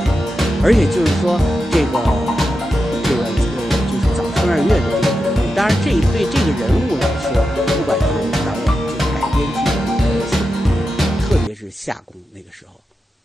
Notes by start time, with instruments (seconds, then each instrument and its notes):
0.06 upright bass F2, steel-string acoustic guitar A#2 D3 F3 A#3 D4 A#4, clean electric guitar A#2 F3, honky-tonk piano F3 A#3 D4 A#4 D5, kick, ride
0.26 clean electric guitar A#2 F3, steel-string acoustic guitar F3 A#3 D4 A#4, muted upright bass stroke, ride
0.39 upright bass D2, clean electric guitar A#2 G3, steel-string acoustic guitar F3 A#3 D4 A#4, snare, ride
0.60 clean electric guitar A#2 G3, steel-string acoustic guitar F3 A#3 D4 A#4, kick, ride
0.72 upright bass G2, steel-string acoustic guitar A#2 D3 F3 A#3 D4 A#4, clean electric guitar A#2 F3, honky-tonk piano F3 A#3 D4, kick, ride
0.92 clean electric guitar A#2 F3, steel-string acoustic guitar F3 A#3 D4 A#4, muted upright bass stroke, ride
1.05 upright bass F2, clean electric guitar A#2 G3, steel-string acoustic guitar F3 A#3 D4 A#4, snare, ride
1.26 clean electric guitar A#2 G3, steel-string acoustic guitar F3 A#3 D4 A#4, muted upright bass stroke, ride
1.38 upright bass D#2, steel-string acoustic guitar D#3 G3 A#3 D#4 A#4, clean electric guitar D#3 A#3, honky-tonk piano G3 A#3 D#4, kick, ride
1.59 clean electric guitar D#3 A#3, steel-string acoustic guitar A#3 D#4 A#4, ride
1.72 upright bass C#2, clean electric guitar D#3 C4, steel-string acoustic guitar G3 A#3 D#4 A#4, snare, ride
1.92 clean electric guitar D#3 C4, steel-string acoustic guitar A#3 D#4 A#4, honky-tonk piano A#5, muted upright bass stroke, ride
2.05 upright bass D2, steel-string acoustic guitar D#3 G3 A#3 D#4 A#4, clean electric guitar D#3 A#3, honky-tonk piano G3 A#3 D#4 A#5, kick, ride
2.25 clean electric guitar D#3 A#3, steel-string acoustic guitar A#3 D#4 A#4, honky-tonk piano A#5, muted upright bass stroke, ride
2.38 upright bass C2, clean electric guitar D#3 C4, steel-string acoustic guitar G3 A#3 D#4 A#4, honky-tonk piano A#5, snare, ride
2.59 clean electric guitar D#3 C4, steel-string acoustic guitar A#3 D#4 A#4, honky-tonk piano F5, muted upright bass stroke, ride
2.71 upright bass A#1, steel-string acoustic guitar A#2 D3 F3 A#3 D4 A#4, clean electric guitar A#2 F3, honky-tonk piano A#4 D5, kick, ride
2.91 clean electric guitar A#2 F3, honky-tonk piano F3 A#3 D4, steel-string acoustic guitar F3 A#3 D4 A#4, muted upright bass stroke, ride
3.04 upright bass G#1, clean electric guitar A#2 G3, steel-string acoustic guitar F3 A#3 D4 A#4, snare, ride
3.25 clean electric guitar A#2 G3, steel-string acoustic guitar F3 A#3 D4 A#4, muted upright bass stroke, ride
3.37 upright bass A#1, clean electric guitar A#2 F3, steel-string acoustic guitar A#2 D3 F3 A#3 D4 A#4, honky-tonk piano F3 A#3 D4, kick, ride
3.57 clean electric guitar A#2 F3, steel-string acoustic guitar F3 A#3 D4 A#4, muted upright bass stroke, ride
3.70 upright bass C2, clean electric guitar A#2 G3, steel-string acoustic guitar F3 A#3 D4 A#4, snare, ride
3.91 clean electric guitar A#2 G3, steel-string acoustic guitar F3 A#3 D4 A#4, muted upright bass stroke, ride
4.03 upright bass D2, clean electric guitar A#2 F3, steel-string acoustic guitar A#2 D3 F3 A#3 D4 A#4, kick, ride
4.23 clean electric guitar A#2 F3, steel-string acoustic guitar F3 A#3 D4 A#4, muted upright bass stroke, ride
4.32 upright bass D#2, clean electric guitar A#2, steel-string acoustic guitar F3, honky-tonk piano D5 E5, snare, ride
4.37 clean electric guitar G3, steel-string acoustic guitar A#3 D4 A#4, honky-tonk piano F5
4.56 clean electric guitar A#2 G3, honky-tonk piano F3 A#3 D4 D5 F5, steel-string acoustic guitar F3 A#3 D4 A#4, ride
4.69 upright bass F2, steel-string acoustic guitar A#2 D3 F3 A#3 D4 A#4, clean electric guitar F3, honky-tonk piano D5 F5, kick, ride
4.90 clean electric guitar A#2 F3, steel-string acoustic guitar F3 A#3 D4 A#4, honky-tonk piano A#4 C#5, muted upright bass stroke, ride
5.02 clean electric guitar A#2 G3, upright bass C3, steel-string acoustic guitar F3 A#3 D4 A#4, honky-tonk piano A#4 C#5, snare, ride
5.24 clean electric guitar A#2 G3, steel-string acoustic guitar F3 A#3 D4 A#4, honky-tonk piano A#4 C#5, muted upright bass stroke, ride
5.35 clean electric guitar A#2 F3, steel-string acoustic guitar A#2 D3 F3 A#3 D4 A#4, upright bass A#2, honky-tonk piano F3 A#3 D4 D5, kick, ride
5.57 clean electric guitar A#2 F3, steel-string acoustic guitar F3 A#3 D4 A#4, muted upright bass stroke, ride
5.69 upright bass G2, clean electric guitar A#2 G3, steel-string acoustic guitar F3 A#3 D4 A#4, snare, ride
5.90 clean electric guitar A#2 G3, honky-tonk piano F3 A#3 D4, steel-string acoustic guitar F3 A#3 D4 A#4, kick, ride
6.02 upright bass F2, clean electric guitar A#2 F3, steel-string acoustic guitar A#2 D3 F3 A#3 D4 A#4, kick, ride
6.23 clean electric guitar A#2 F3, steel-string acoustic guitar F3 A#3 D4 A#4, muted upright bass stroke, ride
6.35 upright bass D#2, clean electric guitar A#2 G3, steel-string acoustic guitar F3 A#3 D4 A#4, snare, ride
6.56 clean electric guitar A#2 G3, steel-string acoustic guitar F3 A#3 D4 A#4, ride
6.68 clean electric guitar F2 C3, upright bass F2, honky-tonk piano F3 A3 C4, steel-string acoustic guitar F3 C4 F4 A4, kick, ride
6.89 clean electric guitar F2 C3, steel-string acoustic guitar C4 F4 A4, muted upright bass stroke, ride
6.98 upright bass D2, clean electric guitar F2, steel-string acoustic guitar F3 C4, honky-tonk piano C#5 E5, snare, ride
7.02 clean electric guitar D3, steel-string acoustic guitar F4 A4, honky-tonk piano F5
7.22 clean electric guitar F2 D3, steel-string acoustic guitar C4 F4 A4, honky-tonk piano C#5 F5, muted upright bass stroke, ride
7.34 upright bass C2, clean electric guitar F2 C3, steel-string acoustic guitar F3 C4 F4 A4, honky-tonk piano C#5 F5, kick, ride
7.55 clean electric guitar F2 C3, steel-string acoustic guitar C4 F4 A4, honky-tonk piano A4 C#5, ride
7.67 upright bass A1, clean electric guitar F2 D3, steel-string acoustic guitar F3 C4 F4, honky-tonk piano A4 C#5, snare, ride
7.88 clean electric guitar F2 D3, steel-string acoustic guitar C4 F4 A4, honky-tonk piano A4 C#5, muted upright bass stroke, ride
8.00 upright bass G1, honky-tonk piano D#3 G3 A#3 D#5, steel-string acoustic guitar D#3 G3 A#3 D#4 A#4, clean electric guitar D#3 A#3, kick, ride
8.21 clean electric guitar D#3 A#3, steel-string acoustic guitar A#3 D#4 A#4, muted upright bass stroke, ride
8.33 upright bass G#1, clean electric guitar D#3 C4, steel-string acoustic guitar G3 A#3 D#4 A#4, snare, ride
8.54 honky-tonk piano D#3 G3 A#3, clean electric guitar D#3 C4, steel-string acoustic guitar A#3 D#4 A#4, muted upright bass stroke, ride
8.66 clean electric guitar D#3 A#3, steel-string acoustic guitar D#3 G3 A#3 D#4 A#4, honky-tonk piano D6, kick, ride
8.87 clean electric guitar D#3 A#3, steel-string acoustic guitar A#3 D#4 A#4, muted upright bass stroke, ride
9.00 upright bass C2, clean electric guitar D#3 C4, steel-string acoustic guitar G3 A#3 D#4 A#4, honky-tonk piano C6, snare, ride
9.20 clean electric guitar D#3 C4, steel-string acoustic guitar A#3 D#4 A#4, honky-tonk piano A#5, ride
9.33 upright bass D2, steel-string acoustic guitar A#2 D3 F3 A#3 D4 A#4, clean electric guitar A#2 F3, honky-tonk piano C6, kick, ride
9.53 clean electric guitar A#2 F3, steel-string acoustic guitar F3 A#3 D4 A#4, honky-tonk piano G5, ride
9.66 upright bass A#1, clean electric guitar A#2 G3, steel-string acoustic guitar F3 A#3 D4 A#4, honky-tonk piano F5, snare, ride
9.86 clean electric guitar A#2 G3, honky-tonk piano D3 F3 A#3 G5, steel-string acoustic guitar F3 A#3 D4 A#4, muted upright bass stroke, ride
9.99 upright bass C2, steel-string acoustic guitar A#2 D3 F3 A#3 D4 A#4, clean electric guitar A#2 F3, honky-tonk piano D5, kick, ride
10.20 clean electric guitar A#2 F3, steel-string acoustic guitar F3 A#3 D4 A#4, honky-tonk piano A#4, ride
10.32 upright bass D2, clean electric guitar A#2 G3, steel-string acoustic guitar F3 A#3 D4 A#4, snare, ride
10.52 clean electric guitar A#2 G3, steel-string acoustic guitar F3 A#3 D4 A#4, muted upright bass stroke, ride
10.65 upright bass F2, clean electric guitar A#2 F3, steel-string acoustic guitar A#2 D3 F3 A#3 D4 A#4, honky-tonk piano D3 F3 A#3, kick, ride
10.86 clean electric guitar A#2 F3, steel-string acoustic guitar F3 A#3 D4 A#4, muted upright bass stroke, ride
10.98 upright bass D#2, clean electric guitar A#2 G3, steel-string acoustic guitar F3 A#3 D4 A#4, snare, ride
11.18 clean electric guitar A#2 G3, steel-string acoustic guitar F3 A#3 D4 A#4, kick, ride
11.31 upright bass F2, clean electric guitar A#2 F3, steel-string acoustic guitar A#2 D3 F3 A#3 D4 A#4, honky-tonk piano D3 F3 A#3, kick, ride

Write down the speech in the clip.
嗯而且就是说，这个这个呃，就是早春二月的这个人物，当然这对这个人物来说，不管是导演就是改编剧本的导演谢铁骊，特别是夏宫那个时候，